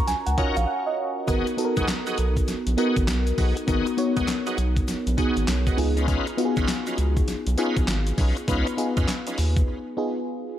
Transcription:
Already playing: C#4 F4 F#4 A#4 A#5 C#6
0.07 C#2 G#5, snare, closed hi-hat, tambourine, shaker
0.26 C#2 F#5, closed hi-hat, shaker
0.37 C#4 D#4 F4 F#4 A#4 C#5, kick, closed hi-hat, tambourine
0.56 A#1 F5, closed hi-hat, shaker
0.68 F#5
0.86 D#5
1.27 G#1 B3 D#4 F#4 G#4 A#4, kick, closed hi-hat, tambourine, shaker
1.47 closed hi-hat, shaker
1.57 B3 D#4 F#4 A4, closed hi-hat, tambourine
1.65 A#4
1.76 C#2 B3 D#4 F#4 G#4, kick, closed hi-hat, shaker
1.88 snare, clap, closed hi-hat, tambourine, shaker
2.06 B3 D#4 F#4 G#4, closed hi-hat, shaker
2.18 B1, closed hi-hat, shaker
2.37 kick, closed hi-hat, shaker
2.48 A#1, snare, closed hi-hat, tambourine, shaker
2.67 A#1, closed hi-hat, shaker
2.77 B3 D#4 F#4 G#4 A#4, closed hi-hat, tambourine
2.97 G#1, kick, closed hi-hat, shaker
3.08 B1, snare, clap, closed hi-hat, tambourine, shaker
3.27 closed hi-hat, shaker
3.38 B1 B3 D#4 F#4 G#4, kick, open hi-hat, tambourine
3.57 closed hi-hat, shaker
3.67 G#1 B3 D#4 F#4 G#4 A#4, kick, closed hi-hat, tambourine, shaker
3.87 closed hi-hat, shaker
3.97 B3 D#4 F#4 C#5, closed hi-hat, tambourine
4.16 C#2 B3 D#4 F#4 G#4, kick, closed hi-hat, shaker
4.28 snare, clap, closed hi-hat, tambourine, shaker
4.46 B3 D#4 F#4 G#4, closed hi-hat, shaker
4.58 B1, closed hi-hat, shaker
4.77 kick, closed hi-hat, shaker
4.88 A#1, snare, closed hi-hat, tambourine, shaker
5.07 A#1, closed hi-hat, shaker
5.17 B3 D#4 F#4 G#4, kick, closed hi-hat, tambourine
5.36 G#1, closed hi-hat, shaker
5.48 B1, snare, clap, closed hi-hat, tambourine, shaker
5.66 B3 D#4 F#4 G#4, kick, closed hi-hat, shaker
5.77 C#2 B3 D#4 F4 G#4, open hi-hat, tambourine
5.97 C#4 D#4 F4 B4, closed hi-hat, shaker
6.08 C#4 D#4 F4 B4, kick, closed hi-hat, tambourine, shaker
6.27 closed hi-hat, shaker
6.37 B3 D#4 F4 F#4, closed hi-hat, tambourine
6.45 G#4
6.56 G#1 C#4 D#4 F4 B4, kick, closed hi-hat, shaker
6.68 snare, clap, closed hi-hat, tambourine, shaker
6.87 C#4 D#4 F4 B4, closed hi-hat, shaker
6.98 C#2, closed hi-hat, shaker
7.17 kick, closed hi-hat, shaker
7.28 B1, snare, closed hi-hat, tambourine, shaker
7.47 B1, closed hi-hat, shaker
7.58 B3 C#4 D#4 F4 G#4 B4, closed hi-hat, tambourine
7.77 A#1, kick, closed hi-hat, shaker
7.88 G#1, snare, clap, closed hi-hat, tambourine, shaker
8.07 closed hi-hat, shaker
8.18 B1 C#4 D#4 F4 B4, kick, open hi-hat, tambourine
8.37 closed hi-hat, shaker
8.48 C#2 B3 C#4 D#4 F4 B4, kick, closed hi-hat, tambourine, shaker
8.67 closed hi-hat, shaker
8.77 B3 D#4 F4 G#4, closed hi-hat, tambourine, shaker
8.97 F2 C#4 D#4 F4 B4, kick, closed hi-hat, shaker
9.08 snare, clap, closed hi-hat, tambourine, shaker
9.27 C#4 D#4 F4 B4, closed hi-hat, shaker
9.38 D#2, open hi-hat, shaker
9.57 kick, closed hi-hat, shaker
9.97 B3 D#4 F4 G#4

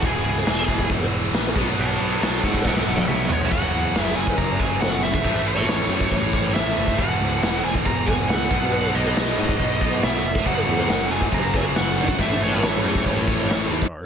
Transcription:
0.02 E1 E2 B2 E3 G#4, kick, crash
0.25 C#2
0.46 E1 E2 B2 E3, snare, crash
0.68 E1 E2 B2 E3, kick
0.79 kick
0.90 E1 E2 B2 E3, kick, crash
1.12 E1
1.33 A#1 E2 B2 E3, snare, crash
1.55 B1 B2 F#3 B3, kick, crash
1.68 snare
1.76 B1 B2 F#3 B3, crash
1.80 C#5 A5
1.99 B1 C#5 A5
2.20 B1 B2 F#3 B3 C#5 A5, snare, crash
2.42 G#2 B2 F#3 B3 A4 F#5, kick
2.54 kick
2.65 B1 B2 F#3 B3 A4 F#5, kick, snare
2.77 snare
2.87 B1 A4 F#5
2.97 high tom
3.08 B1 B2 F#3 B3 A4 C#5 E5, mid tom
3.30 B1 B2 F#3 B3 C#5, floor tom
3.41 floor tom
3.51 F#1 F#2 C#3 F#3 F#5, kick, crash
3.73 E2, crash
3.95 F#1, snare, crash
4.02 E5
4.16 F#1 F#2 C#3 F#3 G#5, crash
4.27 kick
4.37 F#1 A#5, kick, crash
4.59 F#1 G#5, kick, crash
4.81 F#1 F#5, snare, crash
5.03 E5, crash
5.14 kick
5.25 A1 A2 E3 A3, kick, crash
5.46 A1 C#5, crash
5.67 A1, snare, crash
5.88 F#2 A2 E3 A3, crash
6.01 kick
6.11 A1, kick, crash
6.33 A1, kick, crash
6.54 A1 E5, snare, crash
6.76 F#1, crash
6.88 kick
6.98 E1 E2 B2 E3 F#5, kick, crash
7.19 C#2, snare, crash
7.42 E1, snare, crash
7.63 E1 E2 B2 E3 G#5, crash
7.75 kick
7.86 E1 A#5, kick, crash
8.06 E1 G#5, kick, crash
8.29 C#2 F#5, snare, crash
8.51 B1 B2 F#3 B3, kick, crash
8.72 B1 F#5, crash
8.95 B1 D#5, snare, crash
9.15 B1 B2 F#3 B3, snare, crash
9.38 G#2, crash
9.49 kick
9.60 B1, kick, crash
9.81 B1, kick, crash
10.02 B1 E5, snare, crash
10.24 F1, crash
10.35 kick
10.46 F#1 F#2 C#3 F#3 F#5, kick, crash
10.68 E2, snare, crash
10.89 F#1 F#2 C#3 F#3, snare, crash
11.10 F#1 F#2 C#3 F#3 G#5, crash
11.22 kick
11.32 F#1 F#2 C#3 F#3 A#5, kick, crash
11.53 F#1 G#5, kick, crash
11.75 F#1 F#2 C#3 F#3 F#5, snare, crash
11.97 F#2 C#3 F#3, crash
12.08 kick
12.18 A1 A2 E3 A3 E5, kick, crash
12.41 A1 C#5, snare, crash
12.62 A1 A2 E3 A3, snare, crash
12.84 F#2 A2 E3 A3, crash
12.95 kick
13.05 A1 A2 E3 A3, kick, crash
13.27 A1, kick, crash
13.49 A1 A2 E3 A3, snare, crash
13.70 D#2 A2 E3 A3, crash
13.82 kick

